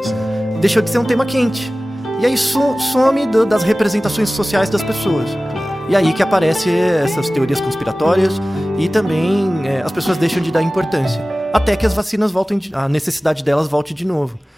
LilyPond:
<<
  \new Staff \with { instrumentName = "Clean electric guitar" } { \time 4/4 \key g \major \tempo 4 = 60 c''4. r2 r8 | r8 a'16 e'8. g'8 g'8 a'8 a'8 g'8~ | g'4. r2 r8 | }
  \new Staff \with { instrumentName = "Clean electric guitar" } { \time 4/4 \key g \major a,8 e'8 a'8 e'8 a'8 c'8 e'8 a'8 | d8 e'8 a'8 e'8 a'8 d'8 e'8 a'8 | g8 fis'8 b'8 fis'8 b'8 d'8 fis'8 b'8 | }
  \new Staff \with { instrumentName = "Grand piano" } { \time 4/4 \key g \major r2 r8 a''16 g''16 e''8 c''8 | r1 | r2 r8 a''16 g''16 e''16 d''16 d''8 | }
  \new Staff \with { instrumentName = "Grand piano" } { \clef bass \time 4/4 \key g \major a,8 e8 c'4 g'4 e'4 | d,8 a,8 d4 a4 e4 | g,8 d8 b4 fis'4 d'4 | }
  \new DrumStaff \with { instrumentName = "Drums" } \drummode { \time 4/4 r4 r4 r4 r4 | r4 r4 r4 r4 | r4 r4 sn16 sn8 tommh16 toml8 tomfh16 tomfh16 | }
>>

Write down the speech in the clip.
Sim. Deixou de ser um tema quente. E aí so- some do- das representações sociais das pessoas. Claro. E aí que aparecem essas teorias conspiratórias e também é, as pessoas deixam de dar importância. Até que as vacinas voltem, de- a necessidade delas volte de novo.